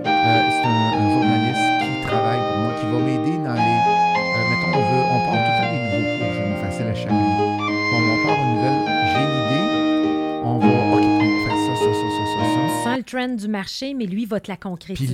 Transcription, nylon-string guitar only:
0.04 1.21 D#2 medium
0.04 0.91 D#3 medium
0.04 1.78 A#3 medium
0.04 0.63 D#4 medium
0.04 0.34 G4 medium
0.34 1.77 G4 medium
0.64 1.77 D#4 medium
0.92 2.68 D#3 medium
1.22 1.51 G#2 medium
1.52 1.80 A#2 medium
1.80 2.69 C3 medium
2.12 2.98 G4 medium
2.40 3.54 D#4 medium
2.69 3.57 D#3 medium
2.99 3.54 G4 medium
3.57 5.29 F2 medium
3.86 4.73 G#4 medium
4.15 5.29 C4 medium
4.44 5.29 F3 medium
4.75 5.30 G#4 medium
5.32 6.50 A#2 medium
5.62 7.06 F4 medium
5.92 7.06 D4 medium
6.20 7.05 F3 medium
6.50 6.79 C3 medium
6.79 7.09 A#2 medium
7.08 8.81 G#2 medium
7.38 8.26 G#4 medium
7.68 9.44 D#4 medium
7.98 9.72 D#3 medium
8.27 8.82 G#4 medium
8.86 10.61 D#2 medium
9.15 10.02 G4 medium
9.44 10.58 D#4 medium
9.73 10.61 D#3 medium
10.03 10.58 G4 medium
10.61 12.34 G#2 medium
10.61 11.49 D#3 medium
10.61 12.39 A#3 medium
10.61 11.20 D#4 medium
10.61 10.91 G#4 medium
10.92 11.79 G#4 medium
11.21 12.35 D#4 medium
11.50 12.37 D#3 medium
11.80 12.35 G#4 medium
12.38 12.95 A#2 medium
12.38 12.96 D#3 medium
12.38 12.94 A#3 medium
12.38 12.94 D#4 medium
12.38 12.66 F4 medium
12.67 12.93 F4 medium

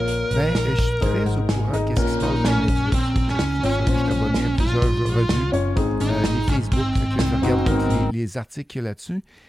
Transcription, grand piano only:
0.00 0.51 A#2 medium
0.00 0.62 F4 medium
0.00 0.62 A#4 medium
0.00 0.62 C#5 medium
1.01 1.69 G#2 medium
1.01 1.61 D#4 medium
1.01 1.61 G#4 medium
1.01 1.61 C5 medium
1.26 1.48 F#5 medium
1.50 1.94 G#5 medium
1.72 1.93 D#4 medium
1.72 1.93 G#4 medium
1.72 1.93 D#5 medium
1.97 2.65 A#2 medium
1.97 2.75 C#4 medium
1.97 2.76 F4 medium
1.97 2.76 A#4 medium
3.63 3.83 C#4 medium
3.63 3.83 F4 medium
3.63 3.84 C#5 medium
3.87 4.55 A#2 medium
3.87 4.65 C#4 medium
3.87 4.66 F4 medium
3.87 4.66 C5 medium
5.52 5.72 C#4 medium
5.52 5.73 F4 medium
5.52 5.73 C#5 loud
5.76 6.44 G#2 medium
5.76 6.55 C4 medium
5.76 6.55 D#4 medium
5.76 6.55 G#4 loud
7.42 7.62 C4 medium
7.42 7.62 D#4 medium
7.42 7.63 F#4 medium
7.66 8.12 G#2 medium
7.66 7.72 B3 medium
7.66 8.12 D#4 medium
7.66 8.12 A#4 medium
7.71 8.12 C4 medium

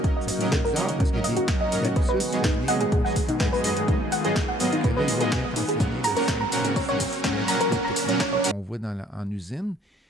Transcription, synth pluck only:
0.04 0.09 F#4 medium
0.17 0.25 D#5 medium
0.41 0.52 C#4 medium
0.52 0.57 A#4 medium
0.65 0.73 A#4 loud
1.00 1.09 C#4 medium
1.24 1.29 D#5 loud
1.37 1.41 F#4 loud
1.48 1.53 F#4 medium
1.61 1.69 D#5 medium
1.85 1.96 C#4 medium
1.96 2.01 B4 medium
2.09 2.17 B4 loud
2.44 2.53 D#4 medium
2.68 2.73 F#5 loud
2.81 2.85 G#4 loud
2.92 2.97 G#4 medium
3.05 3.13 F#5 medium
3.29 3.40 D#4 medium
3.40 3.45 B4 medium
3.53 3.61 B4 loud
3.88 3.97 D#4 medium
4.12 4.17 F#5 loud
4.25 4.29 G#4 loud
4.36 4.41 G#4 medium
4.49 4.57 F#5 medium
4.73 4.84 D#4 medium
4.84 4.89 B4 medium
4.97 5.05 B4 loud
5.21 5.29 G#4 loud
5.32 5.37 G#4 medium
5.45 5.53 D#5 medium
5.56 5.65 D#4 medium
5.69 5.80 G#4 medium
5.80 5.89 C#4 medium
6.04 6.09 A#5 loud
6.17 6.21 A#4 loud
6.28 6.33 A#4 medium
6.41 6.49 A#5 medium
6.65 6.76 C#4 medium
6.76 6.81 C#5 medium
6.89 6.97 C#5 loud
7.24 7.33 C#4 medium
7.48 7.53 A#5 loud
7.61 7.65 A#4 loud
7.72 7.77 A#4 medium
7.85 7.93 A#5 medium
8.09 8.20 C#4 medium
8.20 8.25 C#5 medium
8.33 8.41 C#5 loud

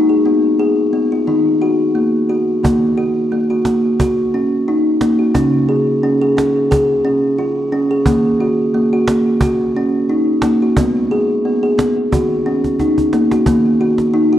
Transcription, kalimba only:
0.00 1.25 G#3 medium
0.00 0.10 D#4 medium
0.10 0.25 G#4 medium
0.26 0.60 B3 medium
0.59 0.93 G#4 medium
0.93 1.12 B3 medium
1.12 1.28 F4 medium
1.27 2.60 D#3 medium
1.27 1.61 D#4 medium
1.62 1.96 F#4 medium
1.95 2.29 A#3 medium
2.29 2.63 F#4 medium
2.63 5.31 D#3 medium
2.63 2.98 A#3 medium
2.97 3.31 F#4 medium
3.32 3.50 A#3 medium
3.50 3.65 F#4 medium
3.66 3.99 A#3 medium
4.01 4.34 F#4 medium
4.34 4.68 C#4 medium
4.68 5.01 D#4 medium
5.01 5.20 A#3 medium
5.19 5.35 F#4 medium
5.35 8.02 C#3 medium
5.35 5.69 C#4 medium
5.69 6.03 G#4 medium
6.03 6.21 C#4 medium
6.21 6.37 G#4 medium
6.37 6.71 C#4 medium
6.71 7.05 G#4 medium
7.05 7.38 C#4 medium
7.38 7.72 F4 medium
7.72 7.91 C#4 medium
7.91 8.06 G#4 medium
8.06 10.73 D#3 medium
8.06 8.40 A#3 medium
8.41 8.74 F#4 medium
8.74 8.93 A#3 medium
8.93 9.08 F#4 medium
9.08 9.42 A#3 medium
9.42 9.76 F#4 medium
9.76 10.10 C#4 medium
10.09 10.43 D#4 medium
10.43 10.62 A#3 medium
10.62 10.77 F#4 medium
10.77 12.09 G#3 medium
10.77 11.11 B3 medium
11.11 11.44 G#4 medium
11.45 11.63 B3 medium
11.63 11.78 G#4 medium
11.78 12.12 B3 medium
12.12 13.44 D#3 medium
12.12 12.45 F#4 medium
12.46 12.79 C#4 medium
12.80 13.13 D#4 medium
13.13 13.31 A#3 medium
13.32 13.47 F#4 medium
13.47 14.39 D#3 medium
13.47 13.80 A#3 medium
13.81 14.14 F#4 medium
14.14 14.32 D#4 medium
14.33 14.39 F#4 medium

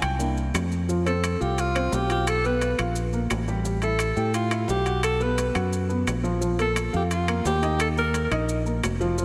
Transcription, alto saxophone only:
1.07 1.43 A4 medium
1.42 1.61 G4 medium
1.60 1.96 F4 medium
1.94 2.10 G4 medium
2.12 2.30 G4 medium
2.28 2.47 A4 loud
2.46 2.80 B4 medium
3.84 4.31 A4 medium
4.35 4.67 F4 medium
4.70 5.02 G4 medium
5.04 5.24 A4 loud
5.22 5.56 B4 medium
6.61 6.92 A4 medium
6.96 7.04 G4 medium
7.13 7.44 F4 medium
7.46 7.78 G4 loud
7.81 7.89 A4 medium
7.98 8.30 A#4 medium

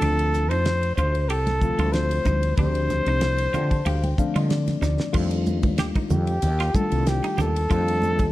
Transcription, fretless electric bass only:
0.02 0.52 D2 medium
0.52 0.91 F2 medium
0.97 1.29 D2 medium
1.29 1.71 C2 medium
1.79 2.18 D2 medium
2.26 2.53 D2 medium
2.58 2.99 D2 medium
3.06 3.46 C2 medium
3.54 3.81 D3 medium
3.86 4.13 D2 medium
4.35 4.75 D3 medium
4.82 4.97 D2 medium
5.14 5.64 F2 medium
5.64 5.91 D#2 medium
6.10 6.38 F2 medium
6.43 6.70 D#2 medium
6.92 7.19 C2 medium
7.39 7.66 D#2 medium
7.71 8.19 F2 loud
8.19 8.31 D#2 medium

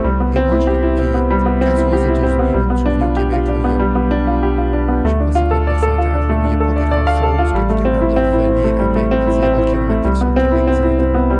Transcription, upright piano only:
0.04 0.19 G3 medium
0.20 0.35 B3 medium
0.36 0.51 C4 loud
0.52 0.66 E4 medium
0.67 0.82 G4 medium
0.82 0.98 E4 medium
0.99 1.07 C4 medium
1.14 1.29 B3 medium
1.30 1.45 G3 medium
1.46 1.60 B3 medium
1.61 1.76 C4 loud
1.77 1.92 E4 medium
1.93 2.07 G4 medium
2.08 2.23 E4 medium
2.23 2.32 C4 medium
2.39 2.54 B3 medium
2.54 2.69 G3 medium
2.70 2.85 B3 medium
2.86 3.01 D4 loud
3.01 3.16 F4 medium
3.17 3.32 G4 medium
3.32 3.47 F4 medium
3.48 3.57 D4 medium
3.64 3.79 B3 medium
3.79 3.94 G3 medium
3.95 4.10 B3 medium
4.11 4.26 D4 loud
4.27 4.42 F4 medium
4.43 4.57 G4 medium
4.58 4.73 F4 medium
4.73 4.82 D4 medium
4.88 5.04 B3 medium
5.05 5.20 A3 medium
5.20 5.35 D4 medium
5.35 5.50 F4 loud
5.51 5.66 A4 medium
5.67 5.82 D5 medium
5.82 5.98 A4 medium
5.98 6.07 F4 medium
6.14 6.29 D4 medium
6.29 6.44 A3 medium
6.45 6.60 D4 medium
6.60 6.75 A4 medium
6.76 6.90 D5 medium
6.91 7.01 D5 medium
7.07 7.22 F5 medium
7.23 7.38 A4 medium
7.39 7.54 F4 medium
7.55 7.70 G3 medium
7.70 7.85 A3 medium
7.85 8.00 C4 medium
8.01 8.16 E4 medium
8.16 8.26 C4 loud
8.33 8.48 E4 medium
8.49 8.57 C4 medium
8.64 8.79 A3 medium
8.79 8.94 G3 medium
8.96 9.10 A3 medium
9.11 9.26 C4 loud
9.27 9.42 E4 medium
9.43 9.51 C4 loud
9.58 9.73 E4 medium
9.74 9.83 C4 medium
9.89 10.04 A3 medium
10.05 10.19 G3 medium
10.21 10.35 B3 medium
10.36 10.51 C4 loud
10.52 10.67 E4 medium
10.67 10.76 C4 loud
10.83 10.98 E4 medium
10.99 11.08 C4 medium
11.14 11.29 B3 medium
11.30 11.39 G3 medium

